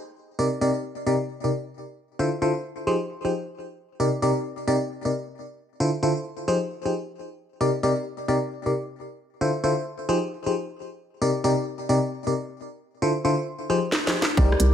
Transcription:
0.39 C3 D#4 G4 A#4 D5
0.61 C3 D#4 G4 A#4 D5
1.06 C3 D#4 G4 A#4 D5
1.44 C3 D#4 G4 A#4 D5
2.19 D3 E4 F4 A4 C5
2.42 D3 E4 F4 A4 C5
2.87 F3 D#4 G4 G#4 C5
3.25 F3 D#4 G4 G#4 C5
4.00 C3 D#4 G4 A#4 D5
4.22 C3 D#4 G4 A#4 D5
4.67 C3 D#4 G4 A#4 D5
5.05 C3 D#4 G4 A#4 D5
5.80 D3 E4 F4 A4 C5
6.03 D3 E4 F4 A4 C5
6.48 F3 D#4 G4 G#4 C5
6.86 F3 D#4 G4 G#4 C5
7.61 C3 D#4 G4 A#4 D5
7.83 C3 D#4 G4 A#4 D5
8.28 C3 D#4 G4 A#4 D5
8.66 C3 D#4 G4 A#4 D5
9.41 D3 E4 F4 A4 C5
9.64 D3 E4 F4 A4 C5
10.09 F3 D#4 G4 G#4 C5
10.46 F3 D#4 G4 G#4 C5
11.22 C3 D#4 G4 A#4 D5
11.44 C3 D#4 G4 A#4 D5
11.89 C3 D#4 G4 A#4 D5
12.27 C3 D#4 G4 A#4 D5
13.02 D3 E4 F4 A4 C5
13.25 D3 E4 F4 A4 C5
13.70 F3 D#4 G4 G#4 C5
13.92 snare
14.07 F3 D#4 G4 G#4 C5, snare
14.22 snare
14.37 C2 D#4 G4 A#4 D5, kick
14.52 cross-stick
14.60 C2, closed hi-hat

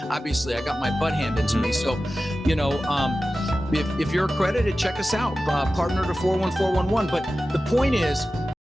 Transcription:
Already playing: D3 F#5
0.03 C4 F#4 A4, pandeiro, shaker
0.15 pandeiro, shaker
0.30 A2, pandeiro, shaker, surdo
0.44 C4 F#4 A4, pandeiro, shaker
0.56 D5, pandeiro
0.70 F#5, pandeiro, shaker
0.83 G1 G3 B3 D4 A4 G5, pandeiro, tamborim, shaker, surdo
0.98 pandeiro, shaker
1.10 F#5, pandeiro
1.22 B3 D4 A4 E5, pandeiro, tamborim, shaker
1.37 D2 D3 D5, pandeiro, shaker, surdo
1.51 B3 D4 A4, pandeiro, shaker
1.63 B4, pandeiro, tamborim, shaker
1.75 F#3 B3 E4, pandeiro, tamborim, shaker
1.91 G1 G2, pandeiro, shaker, surdo
2.05 pandeiro, tamborim, shaker
2.17 B4, pandeiro, tamborim
2.30 F#3 B3 E4, pandeiro, shaker
2.44 G1 G2, pandeiro, tamborim, shaker, surdo
2.58 F#3 B3 E4, pandeiro, tamborim, shaker
2.71 D5, pandeiro, tamborim
2.83 F#5, pandeiro, shaker
2.97 A1 A2 G3 C#4 E4 G5, pandeiro, tamborim, shaker, surdo
3.12 pandeiro, shaker
3.22 F#5, pandeiro, shaker
3.34 G3 E5, pandeiro, tamborim, shaker
3.39 C#4 E4
3.48 C#2 E3 E5, pandeiro, shaker, surdo
3.65 G3 C#4 E4, pandeiro, shaker
3.75 D5, pandeiro, tamborim, shaker
3.90 pandeiro, tamborim, shaker
4.04 D2 D3 D4 G4 A4, pandeiro, shaker, surdo
4.18 pandeiro, tamborim, shaker
4.29 D5, pandeiro, tamborim
4.42 D4 G4 A4, pandeiro, shaker
4.58 A1 A2, pandeiro, tamborim, shaker, surdo
4.72 D4 G4 A4, pandeiro, tamborim, shaker
4.82 F#5, pandeiro, tamborim, shaker
4.95 A5, pandeiro, shaker
5.09 D2 D3 B3 B5, pandeiro, tamborim, shaker, surdo
5.14 F#4 A4
5.26 pandeiro, shaker
5.36 A5, pandeiro
5.49 B3 F#4 A4 G5, pandeiro, tamborim, shaker
5.65 F#2 D3, pandeiro, shaker, surdo
5.80 B3 F#4 A4, pandeiro, shaker
5.89 F#5, pandeiro, tamborim, shaker, surdo
6.03 A5, pandeiro, tamborim, shaker
6.17 E2 E3 B3 B5, pandeiro, shaker, surdo
6.21 D4 G4
6.34 pandeiro, tamborim, shaker
6.43 A5
6.47 pandeiro, tamborim
6.56 B3 D4 G4 G5, pandeiro, shaker
6.74 A1 B2, pandeiro, tamborim, shaker, surdo
6.87 B3 D4 G4, pandeiro, tamborim, shaker
6.97 E5, pandeiro, tamborim, shaker
7.08 G5
7.14 pandeiro, shaker
7.24 D2 D3 A3 E4 A5, pandeiro, tamborim, shaker, surdo
7.28 F#4
7.38 F#5, pandeiro, shaker
7.50 E5, pandeiro
7.66 A3 E4 F#4, pandeiro, tamborim, shaker
7.77 A1 A2 D5, pandeiro, shaker, surdo
7.94 A3 E4 F#4, pandeiro, shaker
8.03 F#5, pandeiro, tamborim, shaker, surdo
8.19 pandeiro, tamborim, shaker
8.33 A1 D3 A3 E4 F#4, pandeiro, shaker, surdo
8.48 pandeiro, tamborim, shaker

